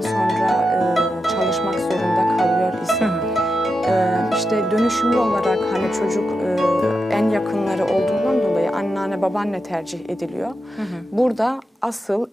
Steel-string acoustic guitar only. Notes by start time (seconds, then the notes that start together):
Already playing: A3
0.03 A2 E4
0.33 C#4
0.51 E3
0.81 E4
0.99 E2
1.29 A3
1.47 E3
1.78 C#4
1.98 A2 E4
2.27 C#4
2.43 E3
2.74 E4
2.92 E2
3.21 A3
3.38 E3
3.68 C#4
3.86 A2 E4
4.15 C#4
4.32 E3
4.63 E4
4.82 E2
5.12 A3
5.30 E3
5.61 C#4
5.80 D2 D3 A3 D4 F#4
6.12 D4
6.29 F#2
6.61 G2
6.82 A2 E4
7.14 C#4
7.34 E3
7.66 E4
7.87 D2
7.98 D3
8.07 A3
8.17 D4
8.28 F#4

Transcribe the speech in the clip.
sonra e, çalışmak zorunda kalıyor ise, e, işte dönüşümlü olarak hani çocuk e, en yakınları olduğundan dolayı anneanne babaanne tercih ediliyor. Burada asıl